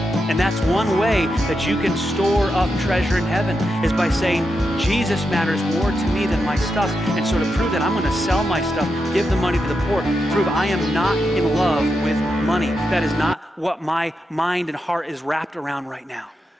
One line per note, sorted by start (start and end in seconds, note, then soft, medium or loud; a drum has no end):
0.00 0.87 A2 medium
0.00 0.62 E3 medium
0.00 0.13 F#4 medium
0.13 0.57 A2 loud
0.13 0.86 A3 medium
0.13 0.37 E4 medium
0.13 snare loud
0.13 closed hi-hat medium
0.37 1.11 C#4 medium
0.37 kick medium
0.37 closed hi-hat medium
0.42 0.89 C#4 medium
0.51 tambourine medium
0.62 1.28 E2 medium
0.62 1.36 E3 medium
0.62 kick loud
0.62 closed hi-hat medium
0.62 tambourine soft
0.76 tambourine soft
0.87 1.37 A3 medium
0.87 1.35 B3 medium
0.87 closed hi-hat medium
1.12 1.37 C#4 medium
1.12 kick medium
1.12 closed hi-hat medium
1.37 1.81 E1 medium
1.37 1.60 E3 medium
1.37 1.64 C#4 medium
1.37 kick loud
1.37 closed hi-hat medium
1.37 tambourine medium
1.61 2.35 E3 medium
1.61 1.87 D4 medium
1.61 closed hi-hat medium
1.86 2.30 E2 loud
1.86 2.59 G#3 medium
1.86 2.37 E4 medium
1.86 snare loud
1.86 closed hi-hat medium
2.10 2.85 B3 medium
2.10 snare soft
2.10 closed hi-hat medium
2.24 tambourine medium
2.36 3.01 B1 medium
2.36 3.10 E3 medium
2.36 2.89 G#4 medium
2.36 kick loud
2.36 closed hi-hat medium
2.49 tambourine soft
2.61 3.10 G#3 medium
2.61 kick medium
2.61 closed hi-hat medium
2.74 snare medium
2.86 3.11 B3 medium
2.86 mid tom medium
2.98 floor tom medium
3.10 3.54 A1 medium
3.10 4.34 A2 medium
3.10 4.83 C#4 medium
3.10 4.83 E4 medium
3.10 4.83 A4 medium
3.10 4.83 E5 medium
3.10 kick loud
3.10 closed hi-hat medium
3.10 tambourine loud
3.34 4.07 E3 medium
3.34 closed hi-hat medium
3.59 4.04 A2 medium
3.59 4.31 A3 medium
3.59 snare medium
3.59 closed hi-hat medium
3.84 4.57 C#4 medium
3.84 kick medium
3.84 closed hi-hat medium
3.98 tambourine medium
4.08 4.75 E2 medium
4.08 4.83 E3 medium
4.08 kick loud
4.08 closed hi-hat medium
4.08 tambourine soft
4.23 tambourine soft
4.33 4.83 A3 medium
4.33 closed hi-hat medium
4.58 4.83 C#4 medium
4.58 kick medium
4.58 snare soft
4.58 closed hi-hat medium
4.82 5.27 G1 medium
4.82 6.07 G2 medium
4.82 6.56 D4 medium
4.82 6.56 G4 medium
4.82 6.56 B4 medium
4.82 6.56 G5 medium
4.82 kick loud
4.82 closed hi-hat medium
4.82 tambourine medium
5.07 5.81 D3 medium
5.07 closed hi-hat medium
5.32 5.77 G2 loud
5.32 6.06 G3 medium
5.32 snare loud
5.32 closed hi-hat medium
5.57 6.31 B3 medium
5.57 closed hi-hat medium
5.71 tambourine medium
5.82 6.48 D2 medium
5.82 6.57 D3 medium
5.82 kick loud
5.82 closed hi-hat medium
5.82 tambourine soft
5.95 tambourine soft
6.07 6.57 G3 medium
6.07 kick medium
6.07 closed hi-hat medium
6.32 6.57 B3 medium
6.32 kick medium
6.32 closed hi-hat medium
6.57 7.00 A1 medium
6.57 7.81 A2 medium
6.57 10.01 E4 medium
6.57 6.84 G#4 loud
6.57 8.29 A4 medium
6.57 8.29 C#5 medium
6.57 8.29 A5 medium
6.57 kick loud
6.57 closed hi-hat medium
6.57 tambourine medium
6.82 7.55 E3 medium
6.82 7.09 F#4 medium
6.82 closed hi-hat medium
7.06 7.50 A2 loud
7.06 7.80 A3 medium
7.06 7.31 E4 medium
7.06 snare loud
7.06 closed hi-hat medium
7.31 8.06 C#4 medium
7.31 7.56 C#4 medium
7.31 kick medium
7.31 closed hi-hat medium
7.44 tambourine medium
7.56 8.21 E2 medium
7.56 8.30 E3 medium
7.56 8.27 E4 medium
7.56 kick loud
7.56 closed hi-hat medium
7.56 tambourine soft
7.69 tambourine soft
7.81 8.31 A3 medium
7.81 closed hi-hat medium
8.05 8.31 C#4 medium
8.05 kick medium
8.05 closed hi-hat medium
8.30 8.74 E1 medium
8.30 8.54 E3 medium
8.30 9.51 E4 medium
8.30 10.03 G#4 medium
8.30 10.02 B4 medium
8.30 10.02 G#5 medium
8.30 kick loud
8.30 closed hi-hat medium
8.30 tambourine medium
8.55 9.28 E3 medium
8.55 closed hi-hat medium
8.68 tambourine soft
8.80 9.24 E2 loud
8.80 9.53 G#3 medium
8.80 snare loud
8.80 closed hi-hat medium
9.04 9.78 B3 medium
9.04 closed hi-hat medium
9.17 tambourine medium
9.29 9.95 B1 medium
9.29 10.03 E3 medium
9.29 kick loud
9.29 closed hi-hat medium
9.54 10.04 G#3 medium
9.54 kick medium
9.54 closed hi-hat medium
9.54 tambourine soft
9.68 tambourine soft
9.79 10.04 B3 medium
9.79 kick medium
9.79 closed hi-hat medium
10.03 10.48 D2 medium
10.03 11.01 D3 medium
10.03 11.02 A3 medium
10.03 10.30 D4 medium
10.03 11.02 D4 medium
10.03 13.33 F#4 medium
10.03 11.03 F#4 loud
10.03 11.03 A4 loud
10.03 13.33 B4 medium
10.03 13.33 D5 medium
10.03 13.33 A5 medium
10.30 10.55 E4 medium
10.53 10.97 D2 loud
10.53 10.80 F#4 medium
10.80 11.04 G#4 medium
11.03 11.68 A1 medium
11.03 11.76 D3 medium
11.03 11.76 A3 medium
11.03 11.77 D4 medium
11.03 11.77 F#4 medium
11.03 11.54 A4 medium
11.03 11.77 A4 medium
11.55 11.79 F#4 medium
11.77 12.21 D2 loud
11.77 12.75 D3 medium
11.77 12.75 A3 medium
11.77 12.75 D4 medium
11.77 13.23 D4 medium
11.77 12.76 F#4 loud
11.77 12.75 A4 medium
12.28 12.71 D2 loud
12.76 13.33 A1 medium
12.76 13.33 D3 medium
12.76 13.33 A3 medium
12.76 13.33 D4 medium
12.76 13.33 F#4 medium
12.76 13.33 A4 medium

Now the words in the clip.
And that's one way that you can store up treasure in heaven is by saying, Jesus matters more to me than my stuff. And so to prove that, I'm going to sell my stuff, give the money to the poor, to prove I am not in love with money. That is not what my mind and heart is wrapped around right now